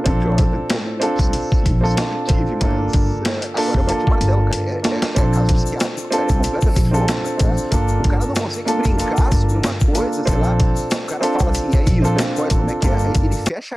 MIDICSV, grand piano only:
0, 0, Header, 1, 2, 480
1, 0, Start_track
1, 0, Tempo, 638298
1, 44, Time_signature, 4, 2, 24, 8
1, 10144, End_track
2, 0, Start_track
2, 0, Title_t, "Grand piano"
2, 0, Program_c, 0, 0
2, 31, Note_on_c, 0, 60, 92
2, 39, Note_on_c, 0, 62, 87
2, 46, Note_on_c, 0, 65, 75
2, 53, Note_on_c, 0, 69, 101
2, 705, Note_off_c, 0, 60, 0
2, 709, Note_off_c, 0, 62, 0
2, 713, Note_off_c, 0, 65, 0
2, 716, Note_off_c, 0, 69, 0
2, 750, Note_on_c, 0, 60, 90
2, 757, Note_on_c, 0, 62, 88
2, 764, Note_on_c, 0, 65, 84
2, 772, Note_on_c, 0, 69, 103
2, 1315, Note_off_c, 0, 60, 0
2, 1319, Note_off_c, 0, 62, 0
2, 1323, Note_off_c, 0, 65, 0
2, 1326, Note_off_c, 0, 69, 0
2, 1359, Note_on_c, 0, 60, 86
2, 1366, Note_on_c, 0, 62, 77
2, 1373, Note_on_c, 0, 65, 86
2, 1380, Note_on_c, 0, 69, 100
2, 1458, Note_off_c, 0, 60, 0
2, 1465, Note_off_c, 0, 62, 0
2, 1469, Note_on_c, 0, 60, 74
2, 1472, Note_off_c, 0, 65, 0
2, 1477, Note_on_c, 0, 62, 73
2, 1480, Note_off_c, 0, 69, 0
2, 1483, Note_on_c, 0, 65, 72
2, 1491, Note_on_c, 0, 69, 85
2, 1698, Note_off_c, 0, 60, 0
2, 1703, Note_off_c, 0, 62, 0
2, 1706, Note_off_c, 0, 65, 0
2, 1709, Note_on_c, 0, 60, 76
2, 1710, Note_off_c, 0, 69, 0
2, 1715, Note_on_c, 0, 62, 70
2, 1722, Note_on_c, 0, 65, 68
2, 1730, Note_on_c, 0, 69, 82
2, 1939, Note_off_c, 0, 60, 0
2, 1942, Note_off_c, 0, 62, 0
2, 1945, Note_off_c, 0, 65, 0
2, 1949, Note_off_c, 0, 69, 0
2, 1959, Note_on_c, 0, 58, 96
2, 1966, Note_on_c, 0, 62, 88
2, 1973, Note_on_c, 0, 65, 82
2, 1981, Note_on_c, 0, 69, 101
2, 2629, Note_off_c, 0, 58, 0
2, 2633, Note_off_c, 0, 62, 0
2, 2636, Note_off_c, 0, 65, 0
2, 2640, Note_off_c, 0, 69, 0
2, 2668, Note_on_c, 0, 58, 93
2, 2677, Note_on_c, 0, 62, 86
2, 2683, Note_on_c, 0, 65, 84
2, 2691, Note_on_c, 0, 69, 107
2, 2897, Note_off_c, 0, 58, 0
2, 2903, Note_off_c, 0, 62, 0
2, 2906, Note_off_c, 0, 65, 0
2, 2909, Note_on_c, 0, 58, 92
2, 2910, Note_off_c, 0, 69, 0
2, 2915, Note_on_c, 0, 62, 84
2, 2922, Note_on_c, 0, 65, 86
2, 2930, Note_on_c, 0, 69, 96
2, 3584, Note_off_c, 0, 58, 0
2, 3587, Note_off_c, 0, 62, 0
2, 3591, Note_off_c, 0, 65, 0
2, 3595, Note_off_c, 0, 69, 0
2, 3625, Note_on_c, 0, 58, 73
2, 3631, Note_on_c, 0, 62, 68
2, 3639, Note_on_c, 0, 65, 64
2, 3647, Note_on_c, 0, 69, 75
2, 3857, Note_off_c, 0, 58, 0
2, 3860, Note_off_c, 0, 62, 0
2, 3864, Note_off_c, 0, 65, 0
2, 3868, Note_off_c, 0, 69, 0
2, 3871, Note_on_c, 0, 60, 93
2, 3878, Note_on_c, 0, 62, 89
2, 3885, Note_on_c, 0, 65, 76
2, 3893, Note_on_c, 0, 69, 99
2, 4545, Note_off_c, 0, 60, 0
2, 4549, Note_off_c, 0, 62, 0
2, 4552, Note_off_c, 0, 65, 0
2, 4556, Note_off_c, 0, 69, 0
2, 4591, Note_on_c, 0, 60, 90
2, 4598, Note_on_c, 0, 62, 82
2, 4605, Note_on_c, 0, 65, 82
2, 4612, Note_on_c, 0, 69, 101
2, 5156, Note_off_c, 0, 60, 0
2, 5160, Note_off_c, 0, 62, 0
2, 5163, Note_off_c, 0, 65, 0
2, 5167, Note_off_c, 0, 69, 0
2, 5197, Note_on_c, 0, 60, 85
2, 5204, Note_on_c, 0, 62, 80
2, 5211, Note_on_c, 0, 65, 85
2, 5219, Note_on_c, 0, 69, 101
2, 5295, Note_off_c, 0, 60, 0
2, 5302, Note_off_c, 0, 62, 0
2, 5306, Note_on_c, 0, 60, 75
2, 5309, Note_off_c, 0, 65, 0
2, 5313, Note_on_c, 0, 62, 73
2, 5316, Note_off_c, 0, 69, 0
2, 5321, Note_on_c, 0, 65, 74
2, 5327, Note_on_c, 0, 69, 83
2, 5533, Note_off_c, 0, 60, 0
2, 5540, Note_off_c, 0, 62, 0
2, 5545, Note_off_c, 0, 65, 0
2, 5545, Note_on_c, 0, 60, 77
2, 5548, Note_off_c, 0, 69, 0
2, 5552, Note_on_c, 0, 62, 70
2, 5559, Note_on_c, 0, 65, 66
2, 5566, Note_on_c, 0, 69, 82
2, 5777, Note_off_c, 0, 60, 0
2, 5780, Note_off_c, 0, 62, 0
2, 5784, Note_off_c, 0, 65, 0
2, 5787, Note_off_c, 0, 69, 0
2, 5797, Note_on_c, 0, 58, 97
2, 5804, Note_on_c, 0, 62, 87
2, 5812, Note_on_c, 0, 65, 81
2, 5819, Note_on_c, 0, 69, 99
2, 6468, Note_off_c, 0, 58, 0
2, 6472, Note_off_c, 0, 62, 0
2, 6475, Note_off_c, 0, 65, 0
2, 6479, Note_off_c, 0, 69, 0
2, 6507, Note_on_c, 0, 58, 90
2, 6514, Note_on_c, 0, 62, 86
2, 6521, Note_on_c, 0, 65, 85
2, 6529, Note_on_c, 0, 69, 104
2, 6736, Note_off_c, 0, 58, 0
2, 6742, Note_off_c, 0, 62, 0
2, 6745, Note_off_c, 0, 65, 0
2, 6748, Note_on_c, 0, 58, 96
2, 6749, Note_off_c, 0, 69, 0
2, 6754, Note_on_c, 0, 62, 84
2, 6761, Note_on_c, 0, 65, 90
2, 6768, Note_on_c, 0, 69, 94
2, 7423, Note_off_c, 0, 58, 0
2, 7427, Note_off_c, 0, 62, 0
2, 7430, Note_off_c, 0, 65, 0
2, 7434, Note_off_c, 0, 69, 0
2, 7462, Note_on_c, 0, 58, 72
2, 7470, Note_on_c, 0, 62, 71
2, 7478, Note_on_c, 0, 65, 65
2, 7485, Note_on_c, 0, 69, 75
2, 7696, Note_off_c, 0, 58, 0
2, 7699, Note_off_c, 0, 62, 0
2, 7703, Note_off_c, 0, 65, 0
2, 7707, Note_off_c, 0, 69, 0
2, 7712, Note_on_c, 0, 60, 96
2, 7720, Note_on_c, 0, 62, 91
2, 7727, Note_on_c, 0, 65, 77
2, 7734, Note_on_c, 0, 69, 105
2, 8386, Note_off_c, 0, 60, 0
2, 8389, Note_off_c, 0, 62, 0
2, 8393, Note_off_c, 0, 65, 0
2, 8397, Note_off_c, 0, 69, 0
2, 8428, Note_on_c, 0, 60, 91
2, 8435, Note_on_c, 0, 62, 88
2, 8442, Note_on_c, 0, 65, 86
2, 8450, Note_on_c, 0, 69, 101
2, 8994, Note_off_c, 0, 60, 0
2, 8998, Note_off_c, 0, 62, 0
2, 9002, Note_off_c, 0, 65, 0
2, 9005, Note_off_c, 0, 69, 0
2, 9038, Note_on_c, 0, 60, 90
2, 9045, Note_on_c, 0, 62, 82
2, 9052, Note_on_c, 0, 65, 87
2, 9059, Note_on_c, 0, 69, 102
2, 9136, Note_off_c, 0, 60, 0
2, 9142, Note_off_c, 0, 62, 0
2, 9147, Note_on_c, 0, 60, 78
2, 9150, Note_off_c, 0, 65, 0
2, 9153, Note_on_c, 0, 62, 75
2, 9156, Note_off_c, 0, 69, 0
2, 9161, Note_on_c, 0, 65, 74
2, 9375, Note_off_c, 0, 60, 0
2, 9381, Note_off_c, 0, 62, 0
2, 9385, Note_off_c, 0, 65, 0
2, 9386, Note_on_c, 0, 60, 75
2, 9394, Note_on_c, 0, 62, 68
2, 9401, Note_on_c, 0, 65, 68
2, 9408, Note_on_c, 0, 69, 85
2, 9617, Note_off_c, 0, 60, 0
2, 9621, Note_off_c, 0, 62, 0
2, 9625, Note_off_c, 0, 65, 0
2, 9628, Note_off_c, 0, 69, 0
2, 9636, Note_on_c, 0, 58, 93
2, 9642, Note_on_c, 0, 62, 84
2, 9650, Note_on_c, 0, 65, 80
2, 9656, Note_on_c, 0, 69, 97
2, 10144, Note_off_c, 0, 58, 0
2, 10144, Note_off_c, 0, 62, 0
2, 10144, Note_off_c, 0, 65, 0
2, 10144, Note_off_c, 0, 69, 0
2, 10144, End_track
0, 0, End_of_file